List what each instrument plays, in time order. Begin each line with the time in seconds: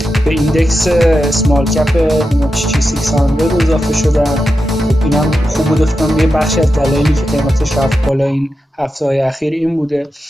Already playing: ambient pad A3 A4 D5, synth drone A3 A4
0.01 analog synth bass A1, ambient pad E6, closed hi-hat, tambourine
0.15 synth arpeggio sound A3, kick, clap, closed hi-hat
0.26 analog synth bass A1, synth arpeggio sound A3, closed hi-hat
0.37 analog synth bass A1, open hi-hat, tambourine
0.48 analog synth bass A1, wobble bass A3, synth arpeggio sound A3, closed hi-hat, tambourine
0.59 wobble bass A3, synth arpeggio sound A3, kick, closed hi-hat, tambourine
0.69 analog synth bass A1, closed hi-hat
0.80 analog synth bass A1, synth arpeggio sound A3, open hi-hat, tambourine
0.91 analog synth bass A1, synth arpeggio sound A3, closed hi-hat, tambourine
1.01 kick, clap, closed hi-hat, tambourine
1.13 analog synth bass A1, synth arpeggio sound A3, wobble bass A3, open hi-hat
1.23 analog synth bass A1, wobble bass A3, synth arpeggio sound A3, open hi-hat, tambourine
1.34 analog synth bass A1, closed hi-hat, tambourine
1.45 synth arpeggio sound A3, kick, closed hi-hat, tambourine
1.56 analog synth bass A1, synth arpeggio sound A3, closed hi-hat
1.66 analog synth bass A1, open hi-hat, tambourine
1.77 analog synth bass A1, synth arpeggio sound A3, closed hi-hat, tambourine
1.88 synth arpeggio sound A3, kick, clap, closed hi-hat
1.99 analog synth bass A1, closed hi-hat
2.10 analog synth bass A1, synth arpeggio sound A3, open hi-hat, tambourine
2.20 analog synth bass A2, synth arpeggio sound A3, closed hi-hat, tambourine
2.31 kick, closed hi-hat, tambourine
2.42 analog synth bass A1, synth arpeggio sound A3, closed hi-hat
2.53 analog synth bass A1, synth arpeggio sound A3, open hi-hat, tambourine
2.63 analog synth bass A1, closed hi-hat, tambourine
2.74 synth arpeggio sound A3, kick, clap, closed hi-hat, tambourine
2.85 analog synth bass G1, synth arpeggio sound A3, closed hi-hat
2.96 analog synth bass A1, open hi-hat, tambourine
3.07 analog synth bass A1, synth arpeggio sound A3, closed hi-hat, tambourine
3.18 synth arpeggio sound A3, wobble bass C4, kick, closed hi-hat, tambourine
3.28 analog synth bass A1, closed hi-hat
3.39 analog synth bass A1, synth arpeggio sound A3, open hi-hat, tambourine
3.50 analog synth bass A1, wobble bass A3, synth arpeggio sound A3, closed hi-hat, tambourine
3.61 wobble bass A3, kick, clap, closed hi-hat
3.72 analog synth bass A1, synth arpeggio sound A3, closed hi-hat
3.82 analog synth bass A1, synth arpeggio sound A3, open hi-hat, tambourine
3.93 analog synth bass A1, closed hi-hat, tambourine
4.04 synth arpeggio sound A3, kick, closed hi-hat, tambourine
4.15 analog synth bass A1, synth arpeggio sound A3, closed hi-hat
4.25 analog synth bass A1, wobble bass A3, open hi-hat, tambourine
4.36 analog synth bass A1, synth arpeggio sound A3, wobble bass A3, closed hi-hat, tambourine
4.47 synth arpeggio sound A3, kick, clap, closed hi-hat
4.58 analog synth bass A1, open hi-hat
4.69 analog synth bass A1, synth arpeggio sound A3, open hi-hat, tambourine
4.79 analog synth bass A1, synth arpeggio sound A3, closed hi-hat, tambourine
4.90 kick, closed hi-hat
5.01 analog synth bass A1, synth arpeggio sound A3, closed hi-hat
5.12 analog synth bass A1, synth arpeggio sound G3, open hi-hat, tambourine
5.23 analog synth bass A1, wobble bass G3, synth arpeggio sound A3, closed hi-hat, tambourine
5.33 synth arpeggio sound B3, kick, clap, closed hi-hat, tambourine
5.44 analog synth bass A1, closed hi-hat
5.55 analog synth bass A1, synth arpeggio sound A3, open hi-hat, tambourine, zap
5.66 analog synth bass A2, synth arpeggio sound A3, closed hi-hat, tambourine
5.76 synth arpeggio sound A3, synth drone C5, kick, closed hi-hat, tambourine
5.87 analog synth bass A1, synth arpeggio sound A4, closed hi-hat
5.98 analog synth bass A1, open hi-hat, tambourine
6.08 analog synth bass A1, synth arpeggio sound A3, closed hi-hat, tambourine
6.20 synth arpeggio sound A4, kick, clap, closed hi-hat, tambourine
6.31 analog synth bass G1, closed hi-hat
6.41 analog synth bass A1, synth arpeggio sound A3, open hi-hat, tambourine
6.52 analog synth bass A1, synth arpeggio sound A4, closed hi-hat, tambourine
6.63 wobble bass C4, kick, closed hi-hat, tambourine
6.74 analog synth bass A1, synth arpeggio sound A3, closed hi-hat
6.85 analog synth bass A1, synth arpeggio sound A4, open hi-hat, tambourine
6.92 analog synth bass A1, ambient pad C6, closed hi-hat, tambourine
7.06 synth arpeggio sound A3, kick, clap, closed hi-hat, tambourine
7.17 analog synth bass A1, synth arpeggio sound A4, closed hi-hat
7.28 analog synth bass A1, open hi-hat, tambourine
7.38 analog synth bass A1, synth arpeggio sound A3, wobble bass A3, closed hi-hat, tambourine
7.49 wobble bass A3, synth arpeggio sound A4, kick, closed hi-hat, tambourine
7.60 analog synth bass A1, closed hi-hat
7.71 analog synth bass A1, synth arpeggio sound A3, open hi-hat, tambourine
7.81 analog synth bass A1, synth arpeggio sound A4, closed hi-hat, tambourine
7.92 kick, clap, closed hi-hat, tambourine
8.03 analog synth bass A1, synth arpeggio sound A3, wobble bass A3, open hi-hat